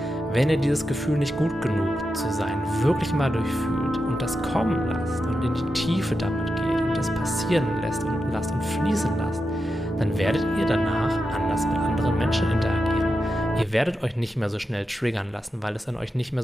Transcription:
Already playing: synth drone A1 E2, ambient pad A3 D4 E4 A4
1.16 duduk E4
2.19 synth drone A1 E2, duduk D4
3.20 duduk C4
4.20 duduk B3
5.20 duduk C4
6.21 duduk E4
7.21 duduk D4
8.22 duduk D4
10.25 duduk E4
11.25 duduk D4
12.27 duduk E4
13.24 duduk E4

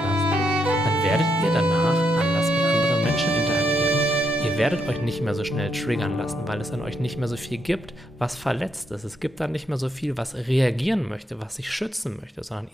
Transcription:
Already playing: harp D3 A3 B3
0.00 harp G2, fiddle E4
0.32 fiddle F#4 G4
0.38 harp B3
0.66 fiddle A4 B4
0.74 harp A2
1.10 harp E3
1.43 harp C#4, fiddle B4
1.83 harp E4
2.21 harp C#4, fiddle C#5
2.63 harp E4
3.03 harp D2, fiddle D5
3.46 harp A2
3.91 harp D3
4.41 harp F#3
4.93 harp A3
5.51 harp D3
5.94 harp D2
6.01 harp A2
6.07 harp F#3
6.12 harp D4
6.18 harp A4
6.24 harp D5

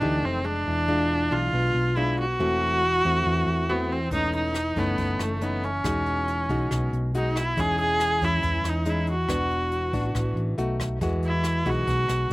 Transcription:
Already playing: nylon-string guitar E3, viola D4
0.01 fingered electric bass D2, nylon-string guitar A3 D#4 G4
0.23 fingered electric bass F1, viola C4
0.44 nylon-string guitar G#3 D4, viola D4
0.67 fingered electric bass E1, nylon-string guitar E3
0.88 nylon-string guitar G#3 D4 F4
1.31 fingered electric bass B1, nylon-string guitar G#3 D4 F4, viola F4
1.53 fingered electric bass B1, nylon-string guitar B2
1.74 fingered electric bass B1
1.97 nylon-string guitar G#3 D4 F4, viola E4
2.19 viola F#4
2.39 fingered electric bass E1, nylon-string guitar E3 A3 C4 F#4
3.05 fingered electric bass E2, nylon-string guitar A3 C4 F#4
3.25 fingered electric bass E2, nylon-string guitar E3
3.46 fingered electric bass E2
3.69 nylon-string guitar A3 C4 F#4, viola B3
3.92 viola C4
4.11 fingered electric bass E1, nylon-string guitar E3 A3 C#4 D#4, viola D#4, kick, closed hi-hat
4.33 viola D#4, closed hi-hat
4.54 cross-stick, closed hi-hat
4.76 fingered electric bass F#1, nylon-string guitar A3 C#4 D#4, viola B3, kick, closed hi-hat
4.98 fingered electric bass F#1, nylon-string guitar E3, kick, closed hi-hat
5.19 fingered electric bass F#1, viola A3, cross-stick, closed hi-hat
5.41 nylon-string guitar A3 C#4 D#4, viola B3, closed hi-hat
5.63 viola C#4, closed hi-hat
5.84 fingered electric bass E1, nylon-string guitar E3 G#3 D#4 F#4, kick, cross-stick, closed hi-hat
6.06 closed hi-hat
6.28 closed hi-hat
6.49 fingered electric bass B1, nylon-string guitar G#3 D#4 F#4, kick, closed hi-hat
6.71 fingered electric bass B1, nylon-string guitar B2, kick, cross-stick, closed hi-hat
6.93 fingered electric bass B1, closed hi-hat
7.14 nylon-string guitar G#3 D#4 F#4, viola D#4, closed hi-hat
7.36 viola E4, cross-stick, closed hi-hat
7.57 fingered electric bass E1, nylon-string guitar E3 G#3 C#4 D#4, viola G#4, kick, closed hi-hat
7.79 viola G#4, closed hi-hat
8.00 cross-stick, closed hi-hat
8.21 fingered electric bass E2, nylon-string guitar G#3 C#4, viola E4, kick, closed hi-hat
8.42 fingered electric bass E2, nylon-string guitar E3, kick, closed hi-hat
8.64 fingered electric bass E2, cross-stick, closed hi-hat
8.69 viola D#4
8.85 nylon-string guitar G#3 C#4 D#4, closed hi-hat
8.89 viola E4
9.07 viola F#4, closed hi-hat
9.29 fingered electric bass E1, nylon-string guitar E3 B3 D4 F#4, kick, cross-stick, closed hi-hat
9.50 closed hi-hat
9.72 closed hi-hat
9.93 fingered electric bass A1, nylon-string guitar B3 D4 F#4, kick, closed hi-hat
10.15 fingered electric bass A1, nylon-string guitar E3, kick, cross-stick, closed hi-hat
10.36 fingered electric bass A1, closed hi-hat
10.58 fingered electric bass B1, nylon-string guitar A3 D#4 F#4, closed hi-hat
10.80 kick, cross-stick, closed hi-hat
11.01 fingered electric bass E2, nylon-string guitar E3 G#3 F#4, kick, closed hi-hat
11.22 viola E4, closed hi-hat
11.44 cross-stick, closed hi-hat
11.66 fingered electric bass B1, nylon-string guitar G#3 D#4 F#4, viola F#4, kick, closed hi-hat
11.87 fingered electric bass B1, nylon-string guitar B2, kick, closed hi-hat
12.09 fingered electric bass B1, cross-stick, closed hi-hat

